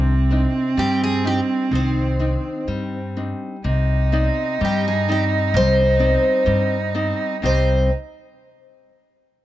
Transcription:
0.00 0.44 C2 loud
0.00 0.75 C3 medium
0.00 0.12 D#3 medium
0.00 3.17 C4 medium
0.00 0.12 D4 soft
0.31 1.06 C4 soft
0.31 1.06 D4 soft
0.31 1.06 D#4 medium
0.77 1.38 G2 medium
0.77 1.69 G3 medium
0.77 1.02 G4 loud
1.04 1.26 G#4 loud
1.24 2.00 C4 medium
1.24 2.00 D4 soft
1.24 2.01 D#4 medium
1.24 1.40 G4 medium
1.71 2.34 C2 loud
1.71 2.66 D#3 medium
1.71 3.15 C4 medium
2.19 2.97 C4 soft
2.19 2.98 D4 soft
2.19 2.98 D#4 soft
2.68 3.31 G2 medium
2.68 3.62 G3 medium
3.17 3.55 C4 soft
3.17 3.55 D4 soft
3.17 3.56 D#4 soft
3.64 4.27 C2 loud
3.64 4.58 C3 medium
3.64 7.40 D#4 loud
4.12 4.89 C4 medium
4.12 4.89 D#4 medium
4.12 4.89 D5 soft
4.61 5.55 G2 medium
4.61 5.52 G3 medium
4.61 4.87 G4 medium
4.88 5.11 G#4 medium
5.08 5.82 C4 soft
5.08 5.82 D#4 medium
5.08 5.24 G4 medium
5.08 5.83 D5 soft
5.54 6.15 C2 loud
5.54 6.45 G3 medium
5.54 6.92 C5 loud
5.99 6.76 C4 medium
5.99 6.76 D#4 medium
5.99 6.76 D5 medium
6.46 7.10 G2 loud
6.46 7.40 G3 medium
6.95 7.34 C4 soft
6.95 7.34 D#4 medium
6.95 7.34 D5 soft
7.42 7.89 C2 medium
7.42 7.88 C3 medium
7.42 7.88 G3 soft
7.42 7.89 C4 soft
7.42 7.89 D#4 medium
7.42 7.89 D#4 soft
7.42 7.89 G4 medium
7.42 7.90 C5 medium

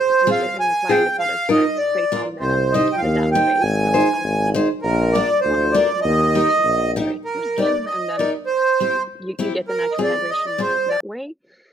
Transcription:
0.00 0.30 C5 loud
0.27 0.41 C4 medium
0.27 0.41 F4 medium
0.27 0.41 G#4 medium
0.31 0.57 F5 loud
0.60 0.92 G#5 loud
0.89 1.03 C4 medium
0.89 1.02 F4 medium
0.89 1.03 G#4 medium
0.89 1.17 G5 loud
1.19 1.49 F5 loud
1.49 1.63 D#4 medium
1.49 1.63 F4 medium
1.49 1.63 A#4 medium
1.49 1.78 D#5 medium
1.78 2.22 D5 medium
2.12 2.25 D4 medium
2.12 2.25 F4 soft
2.12 2.25 A#4 medium
2.40 2.80 C2 loud
2.40 2.74 C5 medium
2.72 2.87 D#4 medium
2.72 2.87 G4 medium
2.72 2.87 C5 medium
2.72 2.96 D#5 medium
2.92 3.01 G5 medium
2.98 3.30 F5 medium
3.02 3.42 D#2 loud
3.32 3.48 D#4 medium
3.32 3.47 G4 medium
3.32 3.62 G5 medium
3.36 3.48 C5 medium
3.60 4.02 G#1 loud
3.60 4.49 G#5 loud
3.94 4.07 D#4 medium
3.94 4.07 G#4 medium
3.94 4.07 C5 medium
4.24 4.63 G#1 loud
4.54 4.67 D#4 medium
4.54 4.68 G#4 medium
4.54 4.68 C5 medium
4.82 5.22 A#1 loud
4.82 5.15 A#4 loud
5.12 5.28 D4 medium
5.12 5.28 F4 medium
5.12 5.28 A#4 medium
5.12 5.40 D5 loud
5.41 5.83 D2 loud
5.41 5.75 C5 medium
5.72 5.88 D4 medium
5.72 5.88 F4 medium
5.72 5.88 A#4 medium
5.72 6.00 D5 medium
6.01 6.44 D#2 loud
6.01 6.92 D#5 loud
6.35 6.48 D#4 medium
6.35 6.48 G4 medium
6.35 6.49 A#4 medium
6.65 7.04 A#1 medium
6.96 7.09 D#4 medium
6.96 7.10 G4 medium
6.96 7.10 A#4 medium
7.25 7.58 A#4 medium
7.58 7.71 D#4 medium
7.58 7.71 G4 medium
7.58 7.71 A#4 medium
7.58 7.85 D5 medium
7.86 8.16 D#5 medium
8.17 8.32 D#4 medium
8.17 8.32 G4 soft
8.17 8.32 A#4 medium
8.17 8.30 D5 medium
8.46 9.03 C5 loud
8.80 8.92 C4 medium
8.80 8.93 E4 soft
8.80 8.93 G4 medium
9.39 9.51 C4 medium
9.39 9.52 E4 medium
9.39 9.52 G4 medium
9.68 9.93 A#4 medium
9.92 9.99 D#5 medium
9.98 10.12 C4 medium
9.98 10.12 F4 medium
9.98 10.11 G#4 medium
10.03 10.30 D5 loud
10.30 10.45 D#5 loud
10.46 10.61 D5 medium
10.58 10.72 C4 medium
10.58 10.72 F4 medium
10.58 10.72 G#4 medium
10.58 10.89 C5 medium
10.89 11.01 D5 loud

